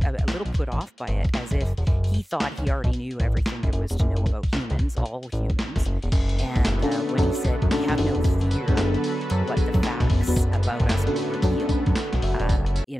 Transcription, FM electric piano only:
6.83 7.10 C#4 medium
6.83 7.10 D4 medium
6.83 7.10 F#4 medium
6.83 7.10 A4 medium
7.18 7.58 C#4 loud
7.18 7.58 D4 loud
7.18 7.58 F#4 medium
7.18 7.59 A4 loud
7.71 7.92 C#4 loud
7.71 7.92 D4 medium
7.71 7.92 F#4 medium
7.71 7.93 A4 loud
7.98 8.24 C#4 medium
7.98 8.25 D4 medium
7.98 8.25 F#4 medium
7.98 8.25 A4 medium
8.68 9.41 B3 medium
8.68 9.41 D4 medium
8.68 9.41 F#4 medium
8.68 8.73 G#4 medium
8.76 9.44 A4 loud
10.27 10.37 B3 medium
10.27 10.37 D4 medium
10.27 10.37 F#4 medium
10.27 10.37 B4 medium
11.07 11.34 C#4 medium
11.07 11.34 D4 medium
11.07 11.35 F#4 medium
11.07 11.35 A4 medium
11.43 11.83 C#4 loud
11.43 11.83 D4 loud
11.43 11.84 F#4 loud
11.43 11.84 A4 loud
12.14 12.23 A4 medium
12.14 12.23 F#5 medium
12.24 12.39 E5 medium
12.41 12.66 F#4 medium
12.41 12.65 D5 medium

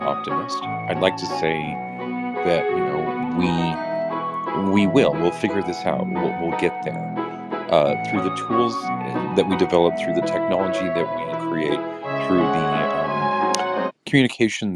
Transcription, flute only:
0.00 0.31 D#6 medium
0.29 0.63 C#6 medium
0.62 0.96 F#5 medium
0.95 1.30 A5 medium
1.30 1.66 G#5 medium
1.64 3.25 F#5 medium
3.24 3.43 A5 medium
3.42 3.60 G#5 soft
3.58 3.77 F#5 soft
3.75 4.11 E5 medium
4.10 4.48 C#6 medium
4.46 4.80 B5 medium
4.79 5.12 E5 medium
5.13 5.47 G#5 medium
5.48 5.65 G#5 medium
5.64 7.56 F#5 medium
7.83 8.17 F#5 medium
8.16 8.51 D#6 medium
8.50 8.81 C#6 medium
8.82 8.98 F#5 medium
8.98 9.33 A5 medium
9.32 9.50 G#5 medium
9.50 9.86 F#5 medium
9.85 11.87 E5 medium
12.04 13.82 G#6 soft

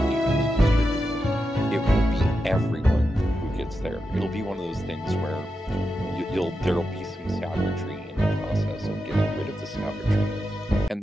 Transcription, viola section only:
0.27 0.35 E5 soft
0.27 0.36 G#5 medium
0.59 0.89 E4 medium
0.59 0.89 B4 medium
1.55 1.63 B4 soft
1.55 1.64 A5 soft
1.88 2.18 E4 medium
1.88 2.18 C#5 medium
2.20 2.28 B4 soft
2.20 2.28 A5 soft
2.53 2.61 A4 medium
2.53 2.62 E5 soft
2.85 2.94 B4 soft
2.85 2.93 A5 medium
3.18 3.47 F#4 soft
3.51 3.59 F#4 soft
3.81 3.89 F#4 soft
4.14 4.42 F#4 soft
4.75 4.83 F#4 soft
5.07 5.35 F#4 soft
5.68 5.97 F#4 soft
6.00 6.08 F#4 soft
6.30 6.38 F#4 soft
6.61 6.91 F#4 soft
7.25 7.33 F#4 soft
7.55 7.85 F#4 medium
8.18 8.48 D#4 medium
8.49 8.57 D#4 soft
8.81 8.89 D#4 soft
9.12 9.41 D#4 medium
9.76 9.84 D#4 soft
10.07 10.37 D#4 medium
10.72 10.88 D#4 medium

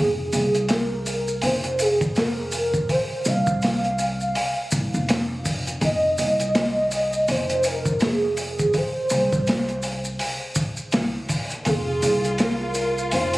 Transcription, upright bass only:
0.00 0.29 F1 loud
0.33 1.40 C2 medium
1.43 2.86 F1 medium
3.26 4.32 C2 loud
4.72 4.96 C2 medium
4.94 5.79 F1 medium
5.82 6.15 F1 loud
6.19 7.25 C2 loud
7.28 8.72 F1 medium
9.11 10.18 C2 medium
10.93 11.12 C2 medium
11.67 12.00 F1 loud
12.03 13.10 C2 medium
13.13 13.38 F1 medium

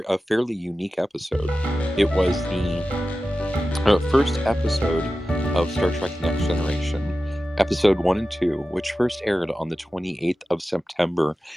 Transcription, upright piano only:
1.63 1.81 D4 medium
1.63 1.81 F#4 medium
1.63 1.81 A4 medium
2.12 2.18 D4 medium
2.12 2.18 F#4 medium
2.12 2.18 A4 medium
2.28 2.34 D4 medium
2.28 2.34 F#4 medium
2.28 2.34 A4 medium
2.43 2.60 D4 medium
2.43 2.60 F#4 medium
2.43 2.60 B4 medium
2.91 3.08 D4 medium
2.91 3.08 G4 medium
2.91 3.09 B4 medium
3.39 3.45 D4 medium
3.39 3.45 G4 medium
3.39 3.45 B4 medium
3.55 3.60 D4 medium
3.55 3.61 G4 medium
3.55 3.61 A4 medium
3.71 3.87 D4 medium
3.71 3.87 G4 medium
3.71 3.87 B4 medium
4.18 4.35 D4 medium
4.18 4.35 F#4 medium
4.18 4.35 A4 medium
4.66 4.71 D4 medium
4.66 4.72 F#4 medium
4.66 4.72 A4 medium
4.82 4.87 D4 medium
4.82 4.87 F#4 medium
4.82 4.87 A4 medium
4.97 5.13 D4 medium
4.97 5.13 F#4 medium
4.97 5.14 A4 medium
5.29 5.39 D4 medium
5.29 5.39 F#4 medium
5.29 5.39 A4 medium
5.43 5.55 D4 medium
5.43 5.54 F#4 medium
5.43 5.54 A4 medium
5.76 5.86 D4 medium
5.76 5.86 F#4 medium
5.76 5.86 A4 loud
6.22 6.33 D4 medium
6.22 6.33 F#4 medium
6.22 6.33 A4 medium
6.37 10.20 D4 medium
6.37 10.22 F#4 medium
6.41 10.24 A4 medium

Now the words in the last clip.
a fairly unique episode. It was the uh, first episode of Star Trek The Next Generation, episode one and two, which first aired on the 28th of September